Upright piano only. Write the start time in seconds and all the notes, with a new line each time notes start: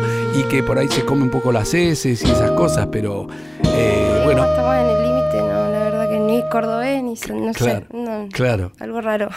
Already playing: G3 A#3 C4 D#4 F4
0.35 C5
0.94 A#4
1.64 G4
2.20 D#2 D#3
2.27 C4 F4
2.33 G4
3.59 D#2 D#3
3.65 C4 A#4
3.69 F4 G4 D5
3.81 F5
3.90 A#5
4.00 D6
4.11 F6
4.23 A#6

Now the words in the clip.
Sí, sí. y que por ahí se come un poco las heces y esas cosas, pero, eh, Pero ahí bueno, como estamos en el límite, no, la verdad que ni cordobés, ni no Claro, sé. no, claro. Algo raro.